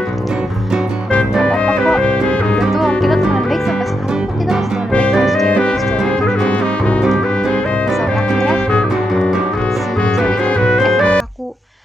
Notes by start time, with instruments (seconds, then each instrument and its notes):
Already playing: trumpet F#4, clarinet B4
0.07 tuba B1, darbuka tek, darbuka dum
0.19 darbuka tek
0.29 nylon-string guitar F#3 B3 D4 F#4, darbuka tek
0.40 darbuka tek
0.50 tuba F#2, darbuka dum
0.70 nylon-string guitar F#3 B3 D4 F#4, darbuka tek
0.82 darbuka dum
0.89 nylon-string guitar F#3 B3 D4 F#4, darbuka tek
1.01 darbuka tek
1.10 tuba C2, trumpet G4, clarinet C5, darbuka dum
1.33 nylon-string guitar G3 C4 D#4 G4, trumpet B4, clarinet D5, darbuka tek
1.44 darbuka tek
1.53 tuba G2, trumpet C5, clarinet D#5, darbuka tek
1.76 nylon-string guitar G3 C4 D#4 G4, trumpet G4, clarinet B4, darbuka tek
1.96 tuba C2, trumpet G4, clarinet C5, darbuka tek, darbuka dum
2.09 darbuka tek
2.20 nylon-string guitar G3 C4 D#4 G4, trumpet G#4, clarinet C5, darbuka tek
2.39 tuba G2, trumpet D#4, clarinet G#4, darbuka dum
2.60 nylon-string guitar G3 C4 D#4 G4, trumpet D#4, clarinet G4, darbuka tek
2.71 darbuka tek
2.81 nylon-string guitar G3 C4 D#4 G4, trumpet D4, clarinet F#4, darbuka tek
3.00 tuba G1, trumpet D4, clarinet F#4, darbuka dum
3.23 nylon-string guitar G3 B3 D4 G4, trumpet D#4, clarinet G4, darbuka tek
3.34 darbuka tek
3.43 tuba D2, trumpet G4, clarinet B4, darbuka tek
3.65 nylon-string guitar G3 B3 D4 G4, darbuka tek
3.86 tuba G1, darbuka tek, darbuka dum
3.98 darbuka tek
4.08 nylon-string guitar G3 B3 D4 G4
4.20 darbuka tek
4.29 tuba D2, darbuka dum
4.50 nylon-string guitar G3 B3 D4 G4, darbuka tek
4.61 darbuka tek
4.70 nylon-string guitar G3 B3 D4 G4, darbuka tek
4.90 tuba C2, trumpet G4, clarinet C5, darbuka dum
5.13 nylon-string guitar G3 C4 D#4 G4, trumpet B4, clarinet D5, darbuka tek
5.24 darbuka tek
5.33 tuba G2, trumpet C5, clarinet D#5, darbuka tek
5.55 nylon-string guitar G3 C4 D#4 G4, clarinet B4, darbuka tek
5.59 trumpet G4
5.76 tuba C2, trumpet G4, clarinet C5, darbuka tek, darbuka dum
5.87 darbuka tek
5.98 nylon-string guitar G3 C4 D#4 G4, trumpet G#4, clarinet C5, darbuka tek
6.10 darbuka tek
6.19 tuba G2, trumpet D#4, clarinet G#4, darbuka dum
6.26 trumpet G4, clarinet B4
6.35 nylon-string guitar G3, trumpet F#4, clarinet G#4
6.40 nylon-string guitar C4 D#4 G4, darbuka tek
6.51 darbuka tek
6.58 nylon-string guitar G3 C4 D#4 G4, trumpet D#4, darbuka tek
6.63 clarinet G4
6.79 tuba C2, trumpet D#4, clarinet F#4, darbuka dum
6.92 darbuka tek
7.02 nylon-string guitar G3 C4 D#4 G4, trumpet D#4, clarinet G4, darbuka tek
7.13 darbuka tek
7.22 tuba G2, trumpet G4, clarinet B4, darbuka tek
7.35 darbuka tek
7.44 nylon-string guitar G3 C4 D#4 G4, trumpet G#4, clarinet C5, darbuka tek
7.56 darbuka tek
7.65 tuba C2, trumpet C5, clarinet D#5, darbuka tek, darbuka dum
7.77 darbuka tek
7.87 nylon-string guitar G3 C4 D#4 G4, trumpet B4, clarinet D5, darbuka tek
7.98 darbuka tek
8.07 tuba G2, trumpet G4, clarinet C5, darbuka dum
8.18 darbuka tek
8.28 nylon-string guitar G3 C4 D#4 G4, darbuka tek
8.38 darbuka tek
8.48 nylon-string guitar G3 C4 D#4 G4, darbuka tek
8.67 tuba B1, trumpet F#4, clarinet G#4, darbuka dum
8.84 trumpet D#4, clarinet G4
8.90 nylon-string guitar F#3 B3 D4 F#4, trumpet D4, clarinet F#4, darbuka tek
9.00 darbuka tek
9.10 tuba F#2, darbuka tek
9.22 darbuka tek
9.33 nylon-string guitar F#3 B3 D4 F#4, trumpet D#4, clarinet G4, darbuka tek
9.53 tuba B1, trumpet F#4, clarinet G#4, darbuka tek, darbuka dum
9.65 darbuka tek
9.75 nylon-string guitar F#3 B3 D4 F#4, trumpet D4, clarinet F#4, darbuka tek
9.87 darbuka tek
9.96 tuba F#2, trumpet F#4, clarinet G#4, darbuka dum
10.08 darbuka tek
10.17 nylon-string guitar F#3 B3 D4 F#4, trumpet G4, clarinet B4, darbuka tek
10.37 nylon-string guitar F#3 B3 D4 F#4, trumpet G#4, clarinet C5, darbuka tek
10.47 darbuka tek
10.55 tuba B1, trumpet F#4, clarinet B4, darbuka dum
10.79 nylon-string guitar F#3 B3 D4 F#4, trumpet G#4, clarinet C5, darbuka tek
10.89 darbuka tek
10.99 tuba F#2, trumpet B4, clarinet D5, darbuka tek
11.11 darbuka tek